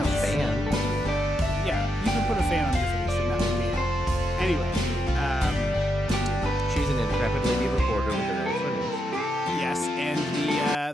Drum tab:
HH |o---o---o---o---|o---o---o---o---|o---o---o---o---|----------------|
SD |----o-------o---|----o-------o---|----o-------o---|------------oooo|
BD |o-------o-----o-|o-------o-----o-|o-------o-----o-|----------------|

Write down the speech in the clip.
else. fan. Yeah, you could put a fan on your face and that would be it. Anyway, um She's an intrepid lady reporter with a nose for news. yes, and the uh